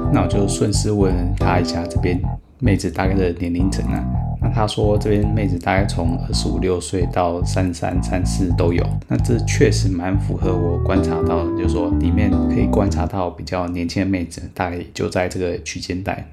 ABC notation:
X:1
M:4/4
L:1/16
Q:1/4=110
K:Em
V:1 name="FM electric piano"
[B,EGd]4 z6 [B,EGd]4 z2 | z16 | z16 | z16 |
z16 | [B,DEGd]6 z4 [B,DEGd]4 z2 |]
V:2 name="Soft synth lead"
z16 | z16 | z16 | z16 |
z12 E2 F2 | G3 E3 D2 B,6 z2 |]
V:3 name="Slap bass" clef=bass
E,,,2 E,,,2 z G,,, z E,,, G,,,2 G,,,2 z2 ^D,,,2 | E,,, z2 G,,, z2 A,,,2 z2 A,,,2 B,,,2 ^D,,,2 | E,,,2 z E,,, E,,,2 G,,,3 z E,,,2 E,,,2 A,,,2- | A,,, z2 E,,, z2 G,,,2 z2 A,,,2 A,,,2 G,,,2 |
G,,,2 z G,,, G,,,2 A,,,3 z G,,,2 G,,,2 ^D,,,2 | E,,2 E,,2 z D,, z D,, E,,2 D,,2 B,,,2 ^D,,2 |]